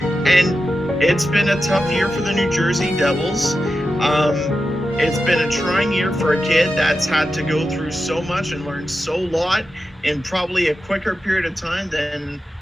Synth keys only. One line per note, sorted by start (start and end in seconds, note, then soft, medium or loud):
0.00 0.02 C#3 medium
0.00 0.11 C#3 medium
0.00 0.03 F#3 medium
0.00 0.12 F#3 medium
0.00 0.04 A#3 medium
0.00 0.12 A#3 medium
0.00 0.04 D#4 medium
0.00 0.05 A#4 loud
0.04 0.13 D#4 medium
0.04 0.13 A#4 medium
0.12 0.39 C#3 medium
0.12 0.40 F#3 medium
0.12 0.40 A#3 medium
0.12 0.41 D#4 medium
0.12 0.41 A#4 medium
0.44 0.98 C#3 medium
0.44 0.98 F#3 medium
0.44 0.98 A#3 medium
0.44 0.99 D#4 medium
0.44 0.99 A#4 medium
1.08 1.62 D3 loud
1.08 1.62 F3 loud
1.08 1.63 A#3 medium
1.08 1.63 F4 medium
1.08 1.63 A#4 loud
1.72 1.82 D3 medium
1.72 1.82 F3 medium
1.72 1.83 A#3 medium
1.72 1.83 F4 medium
1.72 1.83 A#4 medium
1.83 2.45 D3 medium
1.83 2.45 F3 medium
1.83 2.46 A#3 medium
1.83 2.46 F4 medium
1.83 2.47 A#4 medium
2.57 2.76 D3 medium
2.57 2.76 F3 medium
2.57 2.76 A#3 medium
2.57 2.77 F4 medium
2.57 2.77 A#4 medium
2.79 3.32 C#3 loud
2.79 3.32 F#3 medium
2.79 3.33 A#3 medium
2.79 3.33 D#4 medium
2.79 3.34 A#4 loud
3.42 3.52 C#3 medium
3.42 3.52 F#3 medium
3.42 3.53 A#3 medium
3.42 3.53 D#4 medium
3.42 3.54 A#4 medium
3.53 3.80 C#3 medium
3.53 3.81 F#3 medium
3.53 3.81 A#3 medium
3.53 3.81 D#4 medium
3.53 3.82 F4 medium
3.85 4.38 C#3 medium
3.85 4.39 F#3 medium
3.85 4.39 A#3 medium
3.85 4.40 D#4 medium
3.85 4.40 A#4 medium
4.48 5.02 C#3 medium
4.48 5.02 G#3 medium
4.48 5.03 A#3 medium
4.48 5.03 F4 medium
4.48 5.03 A#4 loud
5.13 5.22 C#3 medium
5.13 5.22 G#3 medium
5.13 5.23 A#3 medium
5.13 5.23 F4 medium
5.13 5.24 A#4 medium
5.23 5.85 C#3 medium
5.23 5.86 G#3 medium
5.23 5.86 A#3 medium
5.23 5.86 F4 medium
5.23 5.87 A#4 medium
5.98 6.13 C#3 medium
5.98 6.17 G#3 medium
5.98 6.17 A#3 medium
5.98 6.17 F4 medium
5.98 6.18 A#4 medium
6.14 9.47 C#3 medium
6.18 9.51 F#3 medium
6.23 9.56 D#4 medium
6.27 9.60 A#4 medium